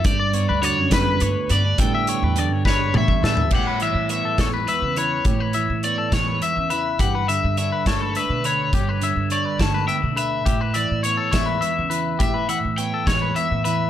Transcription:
<<
  \new Staff \with { instrumentName = "Overdriven electric guitar" } { \time 6/8 \key a \mixolydian \tempo 4. = 69 d''4 cis''8 b'4 d''8 | g''4. cis''8 e''8 e''8 | fis''8 e''8 e''8 a'8 b'8 cis''8~ | cis''4 d''8 cis''8 e''8 e''8 |
fis''8 e''8 e''8 a'8 b'8 cis''8~ | cis''4 d''8 a''8 g''8 e''8~ | e''8 d''8 cis''8 e''4. | e''8 fis''8 g''8 cis''8 e''8 e''8 | }
  \new Staff \with { instrumentName = "Clean electric guitar" } { \time 6/8 \key a \mixolydian g'16 d''16 cis''16 b'16 d''16 cis''16 b'8 cis''8 b'8 | a'16 e''16 cis''16 b'16 d''16 cis''16 b'8 cis''8 a'8 | g'16 b'16 e''8 cis''16 a'16 cis''16 b'16 e''8 b'8 | g'16 b'16 e''8 cis''16 a'16 cis''16 b'16 e''8 b'8 |
g'16 b'16 e''8 cis''16 b'16 cis''16 b'16 e''8 b'8 | g'16 b'16 e''8 cis''16 b'16 cis''16 b'16 e''8 b'8 | g'16 b'16 e''8 cis''16 a'16 cis''16 b'16 e''8 b'8 | g'16 b'16 e''8 cis''16 a'16 cis''16 b'16 e''8 b'8 | }
  \new Staff \with { instrumentName = "Clean electric guitar" } { \clef bass \time 6/8 \key a \mixolydian << { r8 b16 d'16 fis'8 b4 b16 d'16 | <d g b d'>8 b8 d'8 g4 b8~ | b4 b4 b4~ | b4 b4 b4~ |
b4 d'4 d'4 | r4 d'4 b16 d'8. | r4 b4 b4~ | b4 b4 b4 | } \\ { g,4 d4 d,4 | a,4 d4 e,4 | a,8 e4 e,4 e8 | a,8 e4 e,4 e8 |
g,8 d4 d,4 d8 | g,8 d4 d,4 d8 | a,8 e4 e,4 e8 | a,8 e4 e,4 e8 | } >> }
  \new Staff \with { instrumentName = "Upright bass" } { \clef bass \time 6/8 \key a \mixolydian g,8. d,8 fis,8. g,16 r16 g,8 | a,8. e,8 g,8. a,16 r16 a,8 | a,8. a,8 r16 a,8 r16 cis8. | a,8. a,8 r16 a,8 r16 cis8. |
g,8. g,8 r16 g,8 r16 b,8. | g,8. g,8 r16 g,8 r16 b,8. | a,8. a,8 r16 a,8 r16 cis8. | a,8. a,8 r16 a,8 r16 a,8. | }
  \new DrumStaff \with { instrumentName = "Drums" } \drummode { \time 6/8 <hh bd>8 hh8 hh8 <hh bd sn>8 hh8 hh8 | <hh bd>8 hh8 hh8 <bd sn>8 toml16 bd16 sn16 tomfh16 | <cymc bd>8 hh8 hh8 <hh bd sn>8 hh8 hh8 | <hh bd>8 hh8 hh8 <hh bd sn>8 hh8 hh8 |
<hh bd>8 hh8 hh8 <hh bd sn>8 hh8 hh8 | <hh bd>8 hh8 hh8 <hh bd sn>8 hh8 hh8 | <hh bd>8 hh8 hh8 <hh bd sn>8 hh8 hh8 | <hh bd>8 hh8 hh8 <hh bd sn>8 hh8 hh8 | }
>>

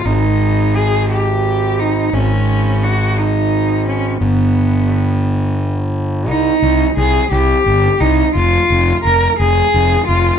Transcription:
<<
  \new Staff \with { instrumentName = "Cello" } { \time 6/8 \key c \minor \tempo 4. = 58 ees'4 aes'8 g'4 ees'8 | des'4 ges'8 ees'4 des'8 | b2 r4 | ees'4 aes'8 g'4 ees'8 |
f'4 bes'8 aes'4 f'8 | }
  \new Staff \with { instrumentName = "Fingered electric bass" } { \clef bass \time 6/8 \key c \minor aes,,2. | aes,,2. | g,,2. | c,8 c,8 c,8 c,8 g,,8 c,8 |
f,,8 f,,8 f,,8 f,,8 f,,8 f,,8 | }
>>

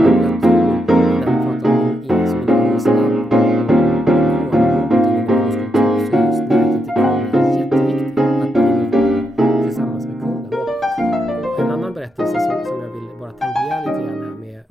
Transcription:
\new Staff \with { instrumentName = "Upright piano" } { \time 4/4 \key f \minor \tempo 4 = 198 << { r1 | r1 | r1 | r1 |
r1 | r2 r8 f''8 ges''4 | r1 | r1 |
\key c \minor r2 r8 bes'8 d''8 g''8 | f''8 e''8 d''8 c''8 bes'4 r4 | ees''8 f''8 ees''8 c''4. r4 | g''8 aes''8 g''8 ees''4. r4 | } \\ { <f, aes bes c' ees' g'>4 r16 <f, aes bes c' ees' f'>4 r8 <f, aes bes c' ees' bes'>8. r8 | <c bes ees' ges'>4 r16 <c bes ees' aes'>8. r8. <f, a c' ees' ges'>8. r8 | <bes, aes c' des' ees' f'>4 r16 <bes, aes c' des' ees' aes'>4 r8 <bes, aes c' des' ees' f'>8. r8 | <ees, g bes c' des' f'>4 r16 <ees, g bes c' des' f'>4 r8 <ees, g bes c' des' f'>8. r8 |
<aes, bes c' ees' f'>4 r16 <aes, bes c' ees' g'>4 r8 <aes, bes c' ees' aes'>8. r8 | <ees bes des' f' ges'>4 r16 <ees bes des' f' ges'>8. r8. <aes, bes c' ees' ges'>8. r8 | <des c' ees' f'>4 r16 <des c' ees' g'>4 r8 <des c' ees' aes'>8. r8 | <g, bes des' f'>4 r16 <g, bes des' g'>8. r8. <c bes dis' e' gis'>8. r8 |
<c ees bes>4. <c ees bes>8 r2 | <g, f bes>4. r8 <c e bes>8 r4. | <f aes ees'>1 | r4. <ees g des'>4. r4 | } >> }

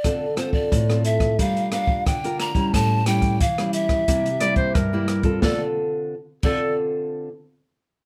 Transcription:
<<
  \new Staff \with { instrumentName = "Pan flute" } { \time 4/4 \key d \minor \tempo 4 = 89 d''8 c''16 d''8. e''8 f''8 f''8 g''8 bes''8 | a''8 g''8 f''8 e''2 r8 | d''16 r4 r16 d''8 r2 | }
  \new Staff \with { instrumentName = "Clarinet" } { \time 4/4 \key d \minor r1 | r2 r8 d''16 c''16 bes'4 | a'8 r4 a'8 r2 | }
  \new Staff \with { instrumentName = "Nylon-string guitar" } { \time 4/4 \key d \minor << { <c' f' a'>16 r16 <c' f' a'>8. <c' f' a'>8. <d' f' bes'>8 <d' f' bes'>8. <d' f' bes'>8 <g cis' e'>16~ | <g cis' e'>8 <g cis' e'>8 r16 <g cis' e'>8. <g bes e'>16 r16 <g bes e'>8 r16 <g bes e'>8 <c' f' a'>16~ | <c' f' a'>8 r2. r8 | } \\ { d4 a,4 g4 d4 | a,4 e4 c4 g,4 | <d c' f' a'>8 r4 <d c' f' a'>8 r2 | } >> }
  \new DrumStaff \with { instrumentName = "Drums" } \drummode { \time 4/4 <hh bd ss>8 <hh ss>16 bd16 <hh bd>16 <hh ss>16 hh16 <hh bd ss>16 <hh bd>16 hh16 <hh ss>16 bd16 <hh bd ss>16 hh16 <hh ss>16 <hh bd>16 | <hh bd ss>8 <hh ss>16 <hh bd>16 <hh bd>16 <hh ss>16 hh16 <hh bd ss>16 <hh bd>16 hh16 <hh ss>16 <hh bd>16 <hh bd ss>8 <hh ss>16 <hh bd>16 | <bd sn>4 r8 <cymc bd>8 r4 r4 | }
>>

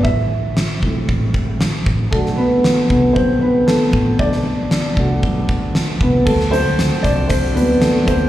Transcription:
<<
  \new Staff \with { instrumentName = "Upright piano" } { \time 4/4 \key b \phrygian \tempo 4 = 116 << { <e' e''>4 r2. | a'8 <b b'>4 <b b'>8 <c' c''>8 <b b'>8 <a a'>4 | <d' d''>2. r8 <b b'>8 | <a a'>8 c''4 <d' d''>8 <c' c''>8 <b b'>8 <a a'>8 <c' c''>8 | } \\ { r4. <a c' e'>4. r4 | <a d' fis'>1 | r4. <a d' fis'>2~ <a d' fis'>8 | r8 <fis c' e'>8 r4. <fis c' e'>8 r4 | } >> }
  \new Staff \with { instrumentName = "Tonewheel organ" } { \time 4/4 \key b \phrygian r1 | r1 | r1 | <d c' fis'>1 | }
  \new Staff \with { instrumentName = "Picked electric bass" } { \clef bass \time 4/4 \key b \phrygian a,,4. b,,8 a,,4. a,,8 | b,,4. c,8 b,,4. a,,8 | b,,4. c,8 b,,4. c,8 | d,8. d,8 r16 c,4 d,4 d,8 | }
  \new DrumStaff \with { instrumentName = "Drums" } \drummode { \time 4/4 bd4 sn8 bd8 bd8 bd8 sn8 bd8 | bd16 sn8. sn8 bd8 bd4 sn8 bd8 | bd16 sn8. sn8 bd8 bd8 bd8 sn8 bd8 | <cymc bd>16 sn16 hh8 <hh sn>8 <hh bd>8 <hh bd>8 hh8 <hh sn>8 <hh bd>8 | }
>>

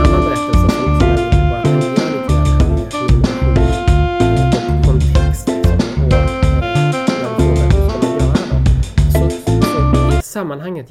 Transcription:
<<
  \new Staff \with { instrumentName = "Hollow-body jazz guitar" } { \time 4/4 \key d \minor \tempo 4 = 94 <c' f' a' e''>16 r4 r16 <c' f' a' e''>16 r8. <c' f' a' e''>16 r4 r16 | <c' f' a' e''>16 r4 r16 <c' f' a' e''>16 r8. <c' f' a' e''>16 r4 r16 | r8 <c' f' a' e''>16 r2 r8. <c' f' a' e''>16 r16 | r8 <c' f' a' e''>16 r4. <c' f' a' e''>16 r16 <c' f' a' f''>16 r8 <c' f' a' e''>16 r16 | }
  \new Staff \with { instrumentName = "Horn section" } { \time 4/4 \key d \minor r1 | r1 | <a c' f' c''>16 r8 <a c' f' c''>16 r8 <a c' f' c''>8 r2 | r1 | }
  \new Staff \with { instrumentName = "Tenor saxophone" } { \time 4/4 \key d \minor d'4 d'8 f'16 f'8. c'4 d'8 | r8 d'8 c'8 f'2 r8 | r4. c'8. f'8 c'16 c'16 a16 f8 | g16 a8 r2 r16 d'8 d'16 f'16 | }
  \new Staff \with { instrumentName = "Picked electric bass" } { \clef bass \time 4/4 \key d \minor d,16 r8 f,16 r16 d,8 r16 d,16 r16 d16 r8. d,16 cis,16 | d,16 r8 c,16 r16 c,8 r16 d,16 r16 a,,16 c,16 r16 d,16 d,16 cis,16 | d,16 r8 f,16 r16 d,8 r16 d,16 r16 d16 r8. d,16 cis,16 | d,16 r8 c,16 r16 c,8 r16 d,8 r16 a,,16 r16 c,16 c,16 cis,16 | }
  \new DrumStaff \with { instrumentName = "Drums" } \drummode { \time 4/4 <hh bd>16 hh16 hh16 <hh bd>16 <hh sn>8 <hh bd>16 hh16 <hh bd>8 hh16 hh16 <hh sn>8 hh16 hh16 | <hh bd>16 hh16 hh16 <hh bd>16 <hh sn>8 <hho bd>16 hh16 <hh bd>8 hh16 hh16 <hh sn>8 <hh bd>16 hh16 | <hh bd>8 hh16 <hh bd>16 <hh sn>8 <hh bd>16 hh16 <hh bd>8 hh16 hh16 <hh sn>16 hh16 hh16 hh16 | <hh bd>16 sn16 hh16 hh16 <hh sn>8 <hh bd>16 hh16 <hh bd>16 hh16 hh16 hh16 <hh sn>8 hh16 hh16 | }
>>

